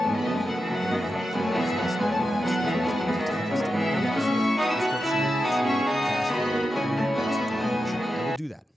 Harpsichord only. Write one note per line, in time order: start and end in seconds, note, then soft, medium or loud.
0.00 0.19 G#3 medium
0.00 0.20 B3 soft
0.00 0.21 E4 medium
0.04 0.24 E2 medium
0.22 1.50 A3 medium
0.22 1.51 B3 medium
0.22 1.51 D#4 medium
0.27 0.46 F#2 medium
0.48 0.67 F#2 medium
0.70 0.89 F#2 medium
0.91 1.10 F#2 medium
1.14 1.32 F#2 medium
1.34 1.54 F#2 medium
1.52 2.80 G#3 medium
1.52 2.80 B3 medium
1.52 2.81 E4 medium
1.56 1.75 E2 medium
1.78 1.97 E2 medium
1.99 2.19 E2 medium
2.22 2.41 E2 medium
2.43 2.62 E2 medium
2.65 2.84 E2 medium
2.82 4.09 G#3 medium
2.82 4.10 B3 medium
2.82 4.11 E4 medium
2.86 3.05 G#2 medium
3.09 3.27 G#2 medium
3.30 3.49 G#2 medium
3.51 3.70 G#2 medium
3.72 3.92 G#2 medium
3.94 4.13 G#2 medium
4.11 5.39 C#4 medium
4.11 5.39 E4 medium
4.11 5.40 A4 medium
4.16 4.55 A2 medium
4.60 4.98 B2 medium
5.03 5.41 C#3 medium
5.41 6.69 B3 medium
5.41 6.69 D#4 medium
5.41 6.70 F#4 medium
5.45 5.84 B2 medium
5.89 6.28 C#3 medium
6.32 6.71 D#3 medium
6.71 7.15 G#3 medium
6.71 7.14 C#4 medium
6.71 7.16 E4 medium
6.75 7.14 C#3 medium
7.14 7.56 A3 medium
7.14 7.59 C#4 medium
7.14 7.60 F#4 soft
7.18 7.58 A2 medium
7.57 8.02 A3 soft
7.57 8.02 B3 soft
7.57 8.04 D#4 soft
7.62 8.02 B2 medium
8.01 8.36 G#3 soft
8.01 8.36 B3 medium
8.01 8.36 E4 soft
8.06 8.36 E2 medium